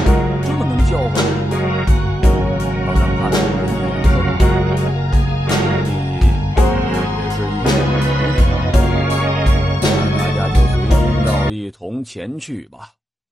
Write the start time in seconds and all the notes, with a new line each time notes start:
0.05 F#1 F#3 G#3 A#3 F4 F#4 A#4 F5 G#5 A#5, kick, closed hi-hat
0.43 C#4, closed hi-hat
0.62 D#4
0.79 F4, kick, closed hi-hat
1.14 G#3 F4 F#4 A#4, snare, closed hi-hat
1.51 F#3 G#3 A#3 G#4, closed hi-hat
1.69 A#4
1.87 G1 F#4, kick, closed hi-hat
2.21 G#1 G#2 C#3 F#3 G#3 A#3 C#4 D#4 F#4 A#4 C#5 A#5, kick, closed hi-hat
2.60 closed hi-hat
2.95 kick, closed hi-hat
3.30 G#3 C#4 F#4 G#4, snare, closed hi-hat
3.68 C#4, closed hi-hat
3.87 D#4
4.04 F1 F4, kick, closed hi-hat
4.39 F#1 F#3 G#3 A#3 F4 F#4 A#4 F5 G#5, kick, closed hi-hat
4.71 G4
4.77 G#4, closed hi-hat
4.95 A#4
5.12 G#4, kick, closed hi-hat
5.47 F#3 G#3 A#3 F4 F#4 A4 A#4, snare, closed hi-hat
5.57 A#4
5.85 closed hi-hat
6.21 G1, kick, closed hi-hat
6.56 G#1 G#2 F#3 A#3 C4 F#4 G#4 C5 F#5 A#5 C6, kick, closed hi-hat
6.94 G#4, closed hi-hat
7.30 A#4, closed hi-hat
7.65 C#2 C#3 F3 B3 D#4 F4 G#4 B4 F5 B5 C#6, snare, closed hi-hat
7.73 C#5
7.95 C#5
8.01 B4, closed hi-hat
8.38 F1 C#5, kick, closed hi-hat
8.50 D5
8.56 D#5
8.73 F#1 G#3 A#3 C#4 F4 F#4 C#5 F5 A#5 C#6, kick, closed hi-hat
9.10 C#5, closed hi-hat, tambourine
9.27 D#5
9.46 C#5, kick, closed hi-hat, tambourine
9.80 F#1 A3 D#4 F#4 G#4 C5 D#5 F#5, snare, closed hi-hat, tambourine
9.90 C#5
10.18 A4, closed hi-hat
10.55 C2 G#4, kick, closed hi-hat, tambourine
10.73 F#4
10.84 G#4
10.90 C#2 C#3 F3 A#3 D#4 F4 C#5 F5 A#5 C#6, kick, closed hi-hat
11.27 closed hi-hat, tambourine